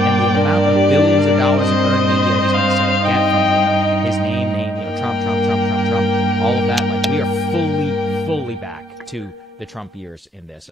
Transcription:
Already playing: cello G2, violin A#3 G5, viola D5
0.35 violin D4 D5, viola A#4
0.75 viola G4
1.18 viola A#4
1.61 violin C4 D#5, viola C5
2.55 violin F5
3.05 violin D#4 G5, viola D#5
4.82 cello G2, viola A#3, violin A#4 G5

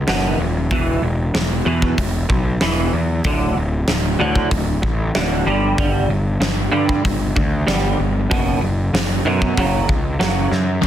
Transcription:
0.07 picked electric bass F#1, clean electric guitar B1 F#2 B2, snare, open hi-hat
0.38 picked electric bass D#1
0.71 picked electric bass E1, clean electric guitar E2 B2 E3, kick, open hi-hat
1.02 picked electric bass E1, clean electric guitar E2 B2
1.34 picked electric bass E1, clean electric guitar E2 B2, snare, open hi-hat
1.65 clean electric guitar E2 B2 E3, picked electric bass E2
1.82 kick
1.98 picked electric bass E1, clean electric guitar E2 B2, kick, open hi-hat
2.29 picked electric bass B1, clean electric guitar E2 B2, kick
2.61 picked electric bass E1, clean electric guitar E2 B2 E3, snare, open hi-hat
2.93 picked electric bass E2
3.24 picked electric bass D1, clean electric guitar D2 A2 D3, kick, open hi-hat
3.57 picked electric bass D1, clean electric guitar D2 A2
3.88 picked electric bass D1, clean electric guitar D2 A2, snare, open hi-hat
4.19 clean electric guitar D2 A2 D3, picked electric bass D2
4.36 kick
4.51 picked electric bass D1, clean electric guitar D2 A2, kick, open hi-hat
4.82 picked electric bass A1, clean electric guitar D2 A2, kick
5.15 picked electric bass D1, clean electric guitar D2 A2 D3, snare, open hi-hat
5.45 picked electric bass G1, clean electric guitar G2 D3 G3
5.78 picked electric bass G1, clean electric guitar G2 D3 G3, kick, open hi-hat
6.09 picked electric bass G1, clean electric guitar G2 D3
6.40 picked electric bass G1, clean electric guitar G2 D3, snare, open hi-hat
6.72 clean electric guitar G2 D3 G3, picked electric bass G2
6.89 kick
7.04 picked electric bass G1, clean electric guitar D3, kick, open hi-hat
7.36 picked electric bass D2, clean electric guitar G2 D3, kick
7.67 picked electric bass G1, clean electric guitar G2 D3 G3, snare, open hi-hat
7.99 picked electric bass G1, clean electric guitar G2 D3
8.30 picked electric bass F#1, clean electric guitar B1 F#2 B2, kick, open hi-hat
8.61 picked electric bass F#1, clean electric guitar B1 F#2
8.93 picked electric bass F#1, clean electric guitar B1 F#2, snare, open hi-hat
9.25 clean electric guitar B1 F#2 B2, picked electric bass F#2
9.42 kick
9.57 picked electric bass F#1, clean electric guitar F#2 C#3 F#3, kick, open hi-hat
9.88 picked electric bass C#2, clean electric guitar F#2 C#3, kick
10.19 picked electric bass F#1, clean electric guitar F#2 C#3 F#3, snare, open hi-hat
10.51 picked electric bass F#2, clean electric guitar F#2 C#3, snare
10.83 clean electric guitar F#2, overdriven electric guitar C#3

